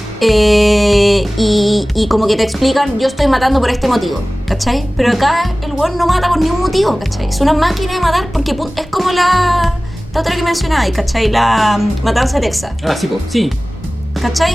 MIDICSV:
0, 0, Header, 1, 3, 480
1, 0, Start_track
1, 0, Tempo, 645161
1, 1411, Time_signature, 4, 2, 24, 8
1, 10818, End_track
2, 0, Start_track
2, 0, Title_t, "Upright bass"
2, 0, Program_c, 0, 32
2, 0, Note_on_c, 0, 33, 79
2, 80, Note_off_c, 0, 33, 0
2, 214, Note_on_c, 0, 35, 81
2, 669, Note_off_c, 0, 35, 0
2, 690, Note_on_c, 0, 33, 90
2, 1147, Note_off_c, 0, 33, 0
2, 1173, Note_on_c, 0, 36, 75
2, 1400, Note_off_c, 0, 36, 0
2, 1411, Note_on_c, 0, 38, 92
2, 1753, Note_off_c, 0, 38, 0
2, 1772, Note_on_c, 0, 38, 80
2, 2000, Note_off_c, 0, 38, 0
2, 2134, Note_on_c, 0, 40, 77
2, 2589, Note_off_c, 0, 40, 0
2, 2613, Note_on_c, 0, 38, 86
2, 3068, Note_off_c, 0, 38, 0
2, 3093, Note_on_c, 0, 30, 79
2, 3320, Note_off_c, 0, 30, 0
2, 3333, Note_on_c, 0, 31, 90
2, 3674, Note_off_c, 0, 31, 0
2, 3694, Note_on_c, 0, 31, 83
2, 3921, Note_off_c, 0, 31, 0
2, 4054, Note_on_c, 0, 33, 90
2, 4509, Note_off_c, 0, 33, 0
2, 4533, Note_on_c, 0, 31, 100
2, 4988, Note_off_c, 0, 31, 0
2, 5009, Note_on_c, 0, 30, 70
2, 5238, Note_off_c, 0, 30, 0
2, 5253, Note_on_c, 0, 31, 100
2, 5594, Note_off_c, 0, 31, 0
2, 5613, Note_on_c, 0, 31, 84
2, 5840, Note_off_c, 0, 31, 0
2, 5972, Note_on_c, 0, 33, 71
2, 6454, Note_off_c, 0, 33, 0
2, 6454, Note_on_c, 0, 31, 87
2, 6909, Note_off_c, 0, 31, 0
2, 6939, Note_on_c, 0, 31, 87
2, 7163, Note_off_c, 0, 31, 0
2, 7171, Note_on_c, 0, 33, 94
2, 7513, Note_off_c, 0, 33, 0
2, 7537, Note_on_c, 0, 33, 77
2, 7762, Note_off_c, 0, 33, 0
2, 7895, Note_on_c, 0, 35, 79
2, 8349, Note_off_c, 0, 35, 0
2, 8372, Note_on_c, 0, 33, 86
2, 8828, Note_off_c, 0, 33, 0
2, 8852, Note_on_c, 0, 36, 74
2, 9080, Note_off_c, 0, 36, 0
2, 9097, Note_on_c, 0, 38, 93
2, 9436, Note_off_c, 0, 38, 0
2, 9454, Note_on_c, 0, 38, 83
2, 9681, Note_off_c, 0, 38, 0
2, 9815, Note_on_c, 0, 40, 81
2, 10269, Note_off_c, 0, 40, 0
2, 10297, Note_on_c, 0, 38, 96
2, 10750, Note_off_c, 0, 38, 0
2, 10771, Note_on_c, 0, 30, 85
2, 10818, Note_off_c, 0, 30, 0
2, 10818, End_track
3, 0, Start_track
3, 0, Title_t, "Drums"
3, 214, Note_on_c, 9, 36, 78
3, 215, Note_on_c, 9, 42, 50
3, 288, Note_off_c, 9, 36, 0
3, 289, Note_off_c, 9, 42, 0
3, 453, Note_on_c, 9, 42, 68
3, 527, Note_off_c, 9, 42, 0
3, 691, Note_on_c, 9, 36, 77
3, 691, Note_on_c, 9, 42, 45
3, 765, Note_off_c, 9, 36, 0
3, 766, Note_off_c, 9, 42, 0
3, 929, Note_on_c, 9, 38, 97
3, 931, Note_on_c, 9, 42, 60
3, 1004, Note_off_c, 9, 38, 0
3, 1006, Note_off_c, 9, 42, 0
3, 1169, Note_on_c, 9, 42, 56
3, 1243, Note_off_c, 9, 42, 0
3, 1411, Note_on_c, 9, 42, 61
3, 1412, Note_on_c, 9, 36, 97
3, 1486, Note_off_c, 9, 36, 0
3, 1486, Note_off_c, 9, 42, 0
3, 1653, Note_on_c, 9, 42, 41
3, 1728, Note_off_c, 9, 42, 0
3, 1891, Note_on_c, 9, 42, 76
3, 1893, Note_on_c, 9, 38, 100
3, 1966, Note_off_c, 9, 42, 0
3, 1967, Note_off_c, 9, 38, 0
3, 2134, Note_on_c, 9, 42, 52
3, 2208, Note_off_c, 9, 42, 0
3, 2371, Note_on_c, 9, 42, 67
3, 2373, Note_on_c, 9, 36, 94
3, 2445, Note_off_c, 9, 42, 0
3, 2447, Note_off_c, 9, 36, 0
3, 2615, Note_on_c, 9, 42, 47
3, 2690, Note_off_c, 9, 42, 0
3, 2854, Note_on_c, 9, 38, 93
3, 2856, Note_on_c, 9, 42, 57
3, 2928, Note_off_c, 9, 38, 0
3, 2930, Note_off_c, 9, 42, 0
3, 3095, Note_on_c, 9, 42, 52
3, 3169, Note_off_c, 9, 42, 0
3, 3333, Note_on_c, 9, 36, 104
3, 3333, Note_on_c, 9, 42, 69
3, 3407, Note_off_c, 9, 42, 0
3, 3408, Note_off_c, 9, 36, 0
3, 3575, Note_on_c, 9, 42, 40
3, 3649, Note_off_c, 9, 42, 0
3, 3812, Note_on_c, 9, 42, 73
3, 3813, Note_on_c, 9, 38, 109
3, 3886, Note_off_c, 9, 42, 0
3, 3888, Note_off_c, 9, 38, 0
3, 4054, Note_on_c, 9, 36, 72
3, 4054, Note_on_c, 9, 42, 51
3, 4128, Note_off_c, 9, 42, 0
3, 4129, Note_off_c, 9, 36, 0
3, 4297, Note_on_c, 9, 42, 66
3, 4371, Note_off_c, 9, 42, 0
3, 4532, Note_on_c, 9, 36, 83
3, 4536, Note_on_c, 9, 42, 48
3, 4607, Note_off_c, 9, 36, 0
3, 4610, Note_off_c, 9, 42, 0
3, 4773, Note_on_c, 9, 38, 103
3, 4775, Note_on_c, 9, 42, 61
3, 4847, Note_off_c, 9, 38, 0
3, 4849, Note_off_c, 9, 42, 0
3, 5014, Note_on_c, 9, 42, 57
3, 5088, Note_off_c, 9, 42, 0
3, 5250, Note_on_c, 9, 42, 67
3, 5251, Note_on_c, 9, 36, 101
3, 5324, Note_off_c, 9, 42, 0
3, 5326, Note_off_c, 9, 36, 0
3, 5493, Note_on_c, 9, 42, 40
3, 5568, Note_off_c, 9, 42, 0
3, 5731, Note_on_c, 9, 42, 69
3, 5732, Note_on_c, 9, 38, 109
3, 5805, Note_off_c, 9, 42, 0
3, 5807, Note_off_c, 9, 38, 0
3, 5971, Note_on_c, 9, 42, 48
3, 5972, Note_on_c, 9, 36, 71
3, 6045, Note_off_c, 9, 42, 0
3, 6046, Note_off_c, 9, 36, 0
3, 6211, Note_on_c, 9, 36, 93
3, 6211, Note_on_c, 9, 42, 63
3, 6285, Note_off_c, 9, 36, 0
3, 6286, Note_off_c, 9, 42, 0
3, 6453, Note_on_c, 9, 42, 44
3, 6528, Note_off_c, 9, 42, 0
3, 6693, Note_on_c, 9, 38, 95
3, 6695, Note_on_c, 9, 42, 67
3, 6767, Note_off_c, 9, 38, 0
3, 6769, Note_off_c, 9, 42, 0
3, 6931, Note_on_c, 9, 42, 60
3, 7005, Note_off_c, 9, 42, 0
3, 7169, Note_on_c, 9, 42, 65
3, 7172, Note_on_c, 9, 36, 107
3, 7243, Note_off_c, 9, 42, 0
3, 7246, Note_off_c, 9, 36, 0
3, 7415, Note_on_c, 9, 42, 42
3, 7490, Note_off_c, 9, 42, 0
3, 7651, Note_on_c, 9, 42, 74
3, 7651, Note_on_c, 9, 54, 62
3, 7653, Note_on_c, 9, 38, 106
3, 7725, Note_off_c, 9, 54, 0
3, 7726, Note_off_c, 9, 42, 0
3, 7727, Note_off_c, 9, 38, 0
3, 7892, Note_on_c, 9, 42, 53
3, 7894, Note_on_c, 9, 36, 81
3, 7967, Note_off_c, 9, 42, 0
3, 7969, Note_off_c, 9, 36, 0
3, 8134, Note_on_c, 9, 42, 65
3, 8208, Note_off_c, 9, 42, 0
3, 8371, Note_on_c, 9, 42, 44
3, 8372, Note_on_c, 9, 36, 78
3, 8446, Note_off_c, 9, 42, 0
3, 8447, Note_off_c, 9, 36, 0
3, 8612, Note_on_c, 9, 38, 101
3, 8612, Note_on_c, 9, 54, 60
3, 8614, Note_on_c, 9, 42, 61
3, 8687, Note_off_c, 9, 38, 0
3, 8687, Note_off_c, 9, 54, 0
3, 8689, Note_off_c, 9, 42, 0
3, 8852, Note_on_c, 9, 42, 57
3, 8927, Note_off_c, 9, 42, 0
3, 9094, Note_on_c, 9, 42, 60
3, 9095, Note_on_c, 9, 36, 101
3, 9168, Note_off_c, 9, 42, 0
3, 9170, Note_off_c, 9, 36, 0
3, 9340, Note_on_c, 9, 42, 39
3, 9414, Note_off_c, 9, 42, 0
3, 9574, Note_on_c, 9, 54, 65
3, 9575, Note_on_c, 9, 42, 75
3, 9576, Note_on_c, 9, 38, 106
3, 9649, Note_off_c, 9, 42, 0
3, 9649, Note_off_c, 9, 54, 0
3, 9651, Note_off_c, 9, 38, 0
3, 9816, Note_on_c, 9, 42, 52
3, 9891, Note_off_c, 9, 42, 0
3, 10055, Note_on_c, 9, 36, 92
3, 10057, Note_on_c, 9, 42, 71
3, 10129, Note_off_c, 9, 36, 0
3, 10131, Note_off_c, 9, 42, 0
3, 10295, Note_on_c, 9, 42, 44
3, 10369, Note_off_c, 9, 42, 0
3, 10536, Note_on_c, 9, 38, 98
3, 10536, Note_on_c, 9, 54, 62
3, 10538, Note_on_c, 9, 42, 62
3, 10610, Note_off_c, 9, 38, 0
3, 10610, Note_off_c, 9, 54, 0
3, 10612, Note_off_c, 9, 42, 0
3, 10775, Note_on_c, 9, 42, 59
3, 10818, Note_off_c, 9, 42, 0
3, 10818, End_track
0, 0, End_of_file